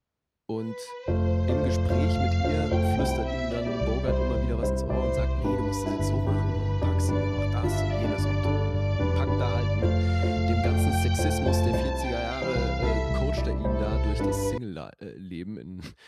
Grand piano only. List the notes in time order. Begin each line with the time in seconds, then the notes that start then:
1.08 A3 F4 C5
1.49 A3 F4 D5
1.89 A3 F4 C5
2.44 A3 F4 C5
2.71 A3 F4 C5
2.98 C3 G3 E4 C5
3.66 G3 E4 G4
4.07 G3 E4 C5
4.63 G3 E4 C5
4.89 G3 E4 D5
5.44 G2 G3 D4 B4
5.86 G3 D4 E4
6.27 G3 D4 G4
6.81 G3 D4 D5
7.09 G3 D4 B4
7.63 G2 G3 D4 F4
8.03 G3 D4 D5
8.45 G3 D4 A4
8.99 G3 D4 B4
9.27 G3 D4 B4
9.82 A3 F4 C5
10.22 A3 F4 C5
10.64 A3 F4 D5
11.18 A3 F4 C5
11.45 A3 F4 C5
11.73 C3 G3 E4 C5
12.42 E3 G3 C5
12.82 G3 E4 A4
13.37 G3 E4 D5
13.64 G3 E4 C5
14.19 G2 G3 D4 B4